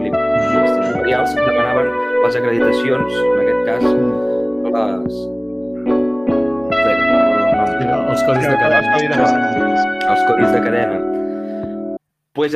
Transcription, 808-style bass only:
0.00 0.11 D2 loud
0.13 0.52 D2 medium
0.95 1.97 D2 loud
3.00 5.02 B1 loud
5.06 5.84 B1 medium
6.29 6.68 C#2 loud
6.70 7.09 C#2 loud
7.52 8.71 C#2 loud
9.58 11.59 E1 loud
11.63 11.97 E1 medium

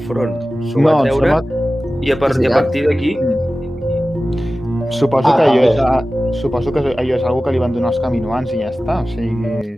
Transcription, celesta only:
0.18 0.45 D5 medium
0.51 0.78 F4 medium
0.84 1.11 D5 medium
1.17 1.44 F4 medium
1.50 1.77 C5 medium
1.84 2.38 F4 medium
2.50 2.77 C5 medium
2.82 3.09 F4 medium
3.15 3.42 C5 medium
3.48 3.76 F4 medium
3.81 4.09 C5 medium
4.15 4.69 F4 medium
4.81 5.08 D5 medium
5.13 5.41 F4 medium
5.47 5.74 D5 medium
5.80 6.07 F4 medium
6.12 6.39 C5 medium
6.46 7.00 F4 medium
7.12 7.39 C5 medium
7.45 7.72 F4 medium
7.79 8.06 C5 medium
8.11 8.38 F4 medium
8.45 8.72 C5 medium
8.79 9.33 F4 medium
9.44 9.61 D5 medium

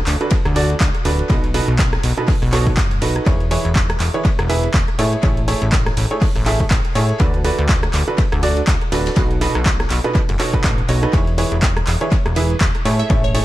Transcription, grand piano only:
0.21 0.35 D3 medium
0.21 0.35 D4 medium
0.21 0.35 F#4 medium
0.21 0.35 A4 medium
0.21 0.35 B4 medium
0.56 0.72 D3 loud
0.56 0.72 D4 medium
0.56 0.72 F#4 loud
0.56 0.72 A4 medium
0.56 0.72 D5 loud
1.05 1.27 D4 medium
1.05 1.27 F#4 medium
1.05 1.27 A4 medium
1.05 1.27 B4 loud
1.30 1.46 B2 medium
1.30 1.46 D#4 medium
1.30 1.46 F#4 medium
1.30 1.46 A4 medium
1.30 1.46 B4 medium
1.54 1.71 B2 medium
1.54 1.71 D#4 medium
1.54 1.71 F#4 medium
1.54 1.71 A4 medium
1.54 1.71 B4 loud
2.18 2.31 B2 medium
2.18 2.31 D#4 medium
2.18 2.31 F#4 medium
2.18 2.31 A4 medium
2.18 2.31 B4 medium
2.53 2.69 B2 loud
2.53 2.69 D#4 medium
2.53 2.69 F#4 medium
2.53 2.69 A4 medium
2.53 2.69 C#5 loud
3.02 3.23 D#4 medium
3.02 3.23 F#4 medium
3.02 3.23 A4 medium
3.02 3.23 B4 medium
3.26 3.43 E3 medium
3.26 3.43 E4 medium
3.26 3.43 G#4 medium
3.26 3.43 B4 medium
3.26 3.43 C#5 medium
3.51 3.67 E3 medium
3.51 3.67 E4 medium
3.51 3.67 G#4 medium
3.51 3.67 B4 medium
3.51 3.67 C#5 loud
4.14 4.28 E3 medium
4.14 4.28 E4 medium
4.14 4.28 G#4 medium
4.14 4.28 B4 medium
4.14 4.28 C#5 medium
4.49 4.66 E3 loud
4.49 4.66 E4 medium
4.49 4.66 G#4 medium
4.49 4.66 B4 loud
4.49 4.66 E5 loud
4.99 5.20 A3 medium
4.99 5.20 E4 medium
4.99 5.20 G#4 medium
4.99 5.20 A4 medium
4.99 5.20 C#5 medium
5.23 5.40 A3 medium
5.23 5.40 E4 medium
5.23 5.40 G#4 medium
5.23 5.40 A4 medium
5.23 5.40 C#5 medium
5.48 5.64 A3 medium
5.48 5.64 E4 medium
5.48 5.64 G#4 medium
5.48 5.64 A4 medium
5.48 5.64 C#5 loud
6.11 6.25 A3 medium
6.11 6.25 E4 medium
6.11 6.25 G#4 medium
6.11 6.25 A4 medium
6.11 6.25 C#5 medium
6.46 6.63 A3 loud
6.46 6.63 E4 medium
6.46 6.63 G#4 medium
6.46 6.63 A4 medium
6.46 6.63 E5 loud
6.95 7.17 E4 medium
6.95 7.17 G#4 medium
6.95 7.17 A4 medium
6.95 7.17 C#5 loud
7.20 7.36 D3 medium
7.20 7.36 D4 medium
7.20 7.36 F#4 medium
7.20 7.36 A4 medium
7.20 7.36 B4 medium
7.45 7.61 D3 medium
7.45 7.61 D4 medium
7.45 7.61 F#4 medium
7.45 7.61 A4 medium
7.45 7.61 B4 loud
8.08 8.21 D3 medium
8.08 8.21 D4 medium
8.08 8.21 F#4 medium
8.08 8.21 A4 medium
8.08 8.21 B4 medium
8.43 8.59 D3 loud
8.43 8.59 D4 medium
8.43 8.59 F#4 medium
8.43 8.59 A4 medium
8.43 8.59 D5 loud
8.92 9.13 D4 medium
8.92 9.13 F#4 medium
8.92 9.13 A4 medium
8.92 9.13 B4 loud
9.17 9.33 B2 medium
9.17 9.33 D#4 medium
9.17 9.33 F#4 medium
9.17 9.33 A4 medium
9.17 9.33 B4 medium
9.41 9.58 B2 loud
9.41 9.58 D#4 medium
9.41 9.58 F#4 medium
9.41 9.58 A4 medium
9.41 9.58 B4 loud
10.04 10.18 B2 medium
10.04 10.18 D#4 medium
10.04 10.18 F#4 medium
10.04 10.18 A4 medium
10.04 10.18 B4 medium
10.40 10.51 B2 medium
10.40 10.52 D#4 medium
10.40 10.51 F#4 medium
10.40 10.51 A4 medium
10.40 10.51 C#5 loud
10.54 10.78 B2 medium
10.54 10.78 D#4 medium
10.54 10.78 F#4 medium
10.54 10.78 A4 medium
10.54 10.78 B4 loud
10.89 11.01 D#4 medium
10.89 11.01 F#4 medium
10.89 11.01 A4 medium
10.89 11.01 C#5 medium
11.03 11.12 D#4 loud
11.03 11.12 F#4 medium
11.03 11.12 A4 medium
11.03 11.12 B4 loud
11.13 11.30 E3 medium
11.13 11.30 E4 medium
11.13 11.30 G#4 medium
11.13 11.30 B4 medium
11.13 11.30 C#5 medium
11.38 11.54 E3 loud
11.38 11.54 E4 medium
11.38 11.54 G#4 medium
11.38 11.54 B4 medium
11.38 11.54 C#5 loud
12.01 12.15 E3 medium
12.01 12.15 E4 medium
12.01 12.15 G#4 medium
12.01 12.15 B4 medium
12.01 12.15 C#5 medium
12.36 12.53 E3 loud
12.36 12.53 E4 medium
12.36 12.53 G#4 medium
12.36 12.53 B4 medium
12.36 12.53 E5 loud
12.85 13.07 A3 medium
12.85 13.07 E4 medium
12.85 13.07 G#4 medium
12.85 13.07 A4 medium
12.85 13.07 C#5 medium
13.10 13.26 A3 medium
13.10 13.26 E4 medium
13.10 13.26 G#4 medium
13.10 13.26 A4 medium
13.10 13.26 C#5 medium
13.35 13.44 A3 medium
13.35 13.44 E4 medium
13.35 13.44 G#4 medium
13.35 13.44 A4 medium
13.35 13.44 C#5 loud

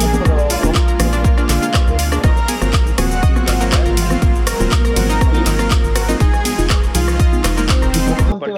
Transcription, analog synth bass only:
0.00 0.20 A#1 loud
0.25 0.57 A#1 medium
0.63 0.72 F1 loud
1.00 1.32 A#1 loud
1.49 1.59 A#1 medium
1.87 2.18 D2 loud
2.24 2.33 G#1 loud
2.62 2.93 G#1 medium
2.98 3.30 D#1 loud
3.48 3.80 G#1 medium
3.86 4.17 G#1 medium
4.22 4.54 G#1 medium
4.60 4.68 D#1 loud
4.96 5.28 G#1 loud
5.46 5.78 G#1 medium
5.84 6.15 G#1 loud
6.20 6.30 F1 loud
6.58 6.89 F1 medium
6.95 7.27 C2 loud
7.44 7.76 F1 medium
7.82 8.13 F1 medium
8.19 8.32 F1 medium

